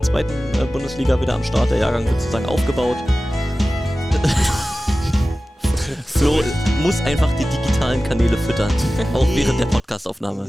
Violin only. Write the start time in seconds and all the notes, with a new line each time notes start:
0.05 B4
0.30 C#5
0.54 B4
1.29 A4
2.06 B4
2.57 E5
2.82 G#5
3.08 F#5
3.33 E5
3.60 E5
3.98 F#5
4.10 G#5
6.41 F#5
7.18 E5
7.44 C#5
7.95 B4
8.21 C#5
8.45 C#5
8.72 A4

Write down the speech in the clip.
zweiten äh, Bundesliga wieder am Start. Der Jahrgang wird sozusagen aufgebaut. Flo äh, muss einfach die digitalen Kanäle füttern, auch während der Podcastaufnahme.